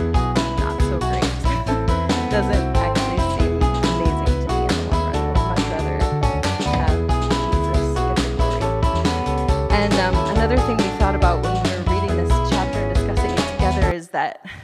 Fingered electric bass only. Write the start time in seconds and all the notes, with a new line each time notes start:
Already playing: E2
0.14 B1
0.58 D2
0.80 C#2
1.01 B1
1.23 B1
1.44 A#1
1.66 A1
1.88 E2
2.31 C2
2.53 C2
2.75 G#1
3.17 F1
3.40 E1
3.61 B1
4.05 D2
4.27 C#2
4.49 B1
4.70 E2
4.92 D#2
5.14 D2
5.35 A1
5.79 D2
6.12 D3
6.23 A2
6.33 D2
6.44 F#2
6.66 D2
6.77 C#2
6.88 E2
7.09 B1
7.53 D2
7.74 C#2
7.96 B1
8.18 B1
8.39 A#1
8.60 A1
8.93 E2
9.26 C#2
9.49 C#2
9.70 A1
10.13 D#2
10.35 D2
10.57 A1
11.01 C#2
11.22 B1
11.43 A1
11.66 F#2
11.86 F2
12.09 E2
12.30 B1
12.73 G#1
12.96 G#1
13.17 E1
13.59 D#2
13.82 D2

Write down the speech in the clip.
Not so great. Doesn't actually seem amazing to me in the long run. I would much rather have Jesus get the glory. And um, another thing we thought about when we were reading this chapter and discussing it together is that